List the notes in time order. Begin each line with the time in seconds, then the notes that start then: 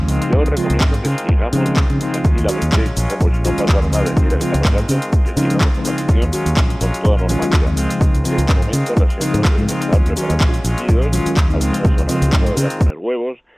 Already playing: C#3 F3 G#3
0.00 G#3 C4 D#4
0.08 C#2 D#3 G#3 C4 F4, open hi-hat
0.21 G#3 C4 F4, closed hi-hat
0.32 C#2 C#3 D#3 F3 G#3 C4 D#4 F4, kick
0.46 C#2, closed hi-hat
0.56 C#3 D#3 F3 G#3 C4 F4, open hi-hat
0.70 C#2, closed hi-hat
0.80 C#3 D#3 F3 G#3 C4 D#4 F4, kick, clap
0.94 closed hi-hat
1.04 C#3 D#3 G#3 C4 F4, open hi-hat
1.18 closed hi-hat
1.29 kick
1.41 G#3 C4 F4, muted fingered electric bass stroke
1.52 C#3 D#3 F3 G#3 C4 D#4 F4, open hi-hat
1.66 C#3 F3 G#3 C4 D#4, closed hi-hat
1.76 D#3 C4 F4, kick, clap
1.89 C#3 F3 G#3 C4 D#4 F4, closed hi-hat
2.00 D#3 G#3 C4 F4, open hi-hat
2.14 G#3 C4 F4, closed hi-hat
2.24 D#2 D#3 F#3 G#3 C#4 F4, kick, shaker
2.38 D#2, closed hi-hat, shaker
2.48 D#3 F#3 G#3 C#4 F4 F#4, open hi-hat, shaker
2.62 D#2, closed hi-hat, shaker
2.72 A#1 D#3 F#3 G#3 C#4 F4, kick, clap, shaker
2.86 closed hi-hat, shaker
2.96 A#1 F#3 G#3 C#4 F4, open hi-hat, shaker
3.10 closed hi-hat, shaker
3.21 A#1, kick, shaker
3.33 G#3 C#4 F4, shaker
3.44 D#3 F#3 G#3 C#4 F4, open hi-hat, shaker
3.58 D#3 F#3 G#3 C#4 F4, muted fingered electric bass stroke, closed hi-hat, shaker
3.68 D#2 F#3 G#3 C#4 F4, kick, clap, shaker
3.81 C#3 F3 G#3 C4 C#4 D#4 F4, shaker
3.92 C#2 D#3 G#3 C4 F4, open hi-hat, shaker
4.05 G#3 C4 F4, closed hi-hat, shaker
4.16 C#2 C#3 D#3 F3 G#3 C4 D#4 F4, kick, shaker
4.30 C#2, closed hi-hat, shaker
4.40 C#3 D#3 F3 G#3 C4 F4, open hi-hat, shaker
4.54 C#2, closed hi-hat, shaker
4.64 G#2 C#3 D#3 F3 G#3 C4 D#4 F4, kick, clap, shaker
4.78 closed hi-hat, shaker
4.88 C#3 D#3 G#3 C4 F4, open hi-hat, shaker
5.02 closed hi-hat, shaker
5.13 kick, shaker
5.25 G#3 C4 F4, muted fingered electric bass stroke, shaker
5.36 C#3 D#3 F3 G#3 C4 D#4 F4, open hi-hat, shaker
5.50 C#3 F3 G#3 C4 D#4, closed hi-hat, shaker
5.60 D#3 G#3 C4 F4, kick, clap, shaker
5.73 C#3 F3 G#3 C4 D#4 F4, shaker
5.84 D#3 G#3 C4 F4, open hi-hat, shaker
5.97 G#3 C4 F4, closed hi-hat, shaker
6.08 D#2 F#3 G#3 C#4 F4, kick, shaker
6.22 D#2, closed hi-hat, shaker
6.32 D#3 F#3 G#3 C#4 F4 F#4, open hi-hat, shaker
6.46 D#2, closed hi-hat, shaker
6.56 A#1 D#3 F#3 G#3 C#4 F4, kick, clap, shaker
6.70 closed hi-hat, shaker
6.80 A#1 F#3 G#3 C#4 F4, open hi-hat, shaker
6.94 closed hi-hat, shaker
7.05 A#1, kick, shaker
7.17 G#3 C#4 F4, shaker
7.28 D#3 F#3 G#3 C#4 F4, open hi-hat, shaker
7.42 D#3 F#3 G#3 C#4 F4, muted fingered electric bass stroke, closed hi-hat, shaker
7.52 D#2 F#3 G#3 C#4 F4, kick, clap, shaker
7.65 C#3 F3 G#3 C4 C#4 D#4 F4, shaker
7.76 C#2 D#3 G#3 C4 F4, open hi-hat, shaker
7.89 G#3 C4 F4, closed hi-hat, shaker
8.00 C#2 C#3 D#3 F3 G#3 C4 D#4 F4, kick, shaker
8.14 C#2, closed hi-hat, shaker
8.24 C#3 D#3 F3 G#3 C4 F4, open hi-hat, shaker
8.38 C#2, closed hi-hat, shaker
8.48 G#2 C#3 D#3 F3 G#3 C4 D#4 F4, kick, clap, shaker
8.62 closed hi-hat, shaker
8.72 C#3 D#3 G#3 C4 F4, open hi-hat, shaker
8.86 closed hi-hat, shaker
8.97 kick, shaker
9.09 G#3 C4 F4, closed hi-hat, shaker
9.20 C#3 D#3 F3 G#3 C4 D#4 F4, open hi-hat, shaker
9.33 G#2 C#3 F3 G#3 C4 D#4, closed hi-hat, shaker
9.44 D#3 G#3 C4 F4, kick, clap, shaker
9.57 G#2 C#3 F3 G#3 C4 D#4 F4, shaker
9.68 D#3 G#3 C4 F4, open hi-hat, shaker
9.81 G#3 C4 F4, closed hi-hat, shaker
9.92 D#2 F#3 G#3 C#4 F4, kick, shaker
10.06 D#2, closed hi-hat, shaker
10.16 D#3 F#3 G#3 C#4 F4 F#4, open hi-hat, shaker
10.30 D#2, closed hi-hat, shaker
10.40 A#1 D#3 F#3 G#3 C#4 F4, kick, clap, shaker
10.54 closed hi-hat, shaker
10.64 A#1 F#3 G#3 C#4 F4, open hi-hat, shaker
10.78 closed hi-hat, shaker
10.89 A#1, kick, shaker
11.01 G#3 C#4 F4, shaker
11.12 D#3 F#3 G#3 C#4 F4, open hi-hat, shaker
11.25 D#3 F#3 G#3 C#4 F4, muted fingered electric bass stroke, closed hi-hat, shaker
11.36 D#2 F#3 G#3 C#4 F4, kick, clap, shaker
11.49 C#3 F3 G#3 C4 C#4 D#4 F4, shaker
11.60 C#2 D#3 G#3 C4 F4, open hi-hat, shaker
11.73 G#3 C4 F4, closed hi-hat, shaker
11.84 C#2 D#3 F3 G#3 C4 F4, kick, shaker
11.98 C#2, closed hi-hat, shaker
12.08 C#3 D#3 F3 G#3 C4 F4, open hi-hat, shaker
12.22 C#2, closed hi-hat, shaker
12.32 C#3 D#3 F3 G#3 C4 D#4 F4, kick, clap, shaker
12.46 closed hi-hat, shaker
12.56 C#3 D#3 G#3 C4 F4, open hi-hat, shaker
12.70 closed hi-hat, shaker
12.81 kick, shaker